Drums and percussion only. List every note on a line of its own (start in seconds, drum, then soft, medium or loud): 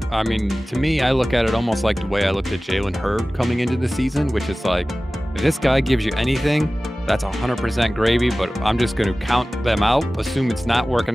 0.02 kick loud
0.02 closed hi-hat medium
0.26 closed hi-hat medium
0.39 closed hi-hat medium
0.50 snare loud
0.50 clap loud
0.50 closed hi-hat loud
0.75 kick medium
0.75 closed hi-hat medium
0.99 kick medium
0.99 closed hi-hat loud
1.24 kick loud
1.24 closed hi-hat medium
1.48 snare medium
1.48 clap loud
1.48 closed hi-hat loud
1.72 closed hi-hat medium
1.97 kick loud
1.97 closed hi-hat medium
2.21 closed hi-hat medium
2.34 kick loud
2.45 snare loud
2.45 clap loud
2.45 closed hi-hat medium
2.70 kick medium
2.70 closed hi-hat medium
2.83 closed hi-hat medium
2.94 kick medium
2.94 closed hi-hat medium
3.19 kick medium
3.19 closed hi-hat medium
3.43 snare medium
3.43 clap loud
3.43 closed hi-hat loud
3.67 closed hi-hat medium
3.92 kick loud
3.92 closed hi-hat medium
4.16 closed hi-hat medium
4.29 closed hi-hat medium
4.40 snare medium
4.40 clap loud
4.40 closed hi-hat loud
4.65 kick medium
4.65 closed hi-hat medium
4.90 kick medium
4.90 closed hi-hat medium
5.14 kick loud
5.14 closed hi-hat medium
5.38 snare medium
5.38 clap loud
5.38 closed hi-hat loud
5.63 closed hi-hat medium
5.87 kick loud
5.87 closed hi-hat medium
6.11 closed hi-hat medium
6.24 kick loud
6.24 closed hi-hat medium
6.35 snare loud
6.35 clap loud
6.35 closed hi-hat medium
6.60 kick medium
6.60 closed hi-hat medium
6.85 closed hi-hat medium
7.09 kick medium
7.09 closed hi-hat medium
7.33 snare loud
7.33 clap loud
7.33 closed hi-hat loud
7.58 closed hi-hat medium
7.82 kick loud
7.82 closed hi-hat medium
8.06 closed hi-hat medium
8.19 closed hi-hat medium
8.31 snare loud
8.31 clap loud
8.31 closed hi-hat loud
8.55 kick medium
8.55 closed hi-hat medium
8.80 kick medium
8.80 closed hi-hat medium
9.04 kick loud
9.04 closed hi-hat medium
9.28 snare medium
9.28 clap loud
9.28 closed hi-hat loud
9.53 closed hi-hat medium
9.77 kick loud
9.77 closed hi-hat medium
10.01 closed hi-hat medium
10.14 kick loud
10.26 snare loud
10.26 clap loud
10.26 closed hi-hat loud
10.50 kick medium
10.50 closed hi-hat medium
10.63 closed hi-hat medium
10.75 kick medium
10.75 closed hi-hat medium
10.99 kick loud
10.99 closed hi-hat medium